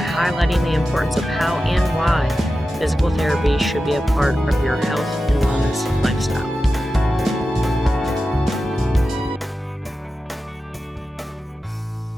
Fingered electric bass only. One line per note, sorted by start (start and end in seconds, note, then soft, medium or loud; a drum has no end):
0.56 1.43 B1 loud
1.48 muted fingered electric bass stroke soft
1.64 1.75 A1 medium
1.94 muted fingered electric bass stroke soft
2.07 2.33 B1 medium
2.38 2.64 D#2 medium
2.85 2.97 D#2 medium
3.00 4.04 E2 loud
4.21 4.72 C#2 loud
5.43 5.68 B1 loud
5.90 6.40 F#1 medium
6.95 7.20 A1 medium
7.56 7.86 A#1 medium
7.86 8.12 B1 loud
8.33 8.45 C#2 loud
8.64 muted fingered electric bass stroke soft
8.78 9.03 B1 medium
9.25 muted fingered electric bass stroke soft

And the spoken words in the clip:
highlighting the importance of how and why physical therapy should be a part of your health and wellness lifestyle.